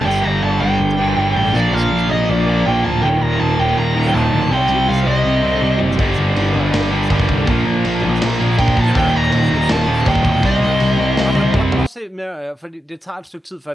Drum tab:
CC |----------------|----------------|----------------|----------------|
SD |----------------|----------------|----------------|----------------|
T1 |----------------|----------------|----------------|----------------|
T2 |----------------|----------------|----------------|----------------|
FT |----------------|----------------|----------------|----------------|
BD |----------------|----------------|----------------|----------------|

CC |x---x---x---x---|x---x---x---x---|x---x---x---x---|x---x-----------|
SD |--------o-------|--------o-------|--------o-------|--------o-------|
T1 |----------------|----------------|----------------|----------o-----|
T2 |----------------|----------------|----------------|------------o---|
FT |----------------|----------------|----------------|--------------o-|
BD |o-----------ooo-|o-----------ooo-|o-----------ooo-|o-----------o---|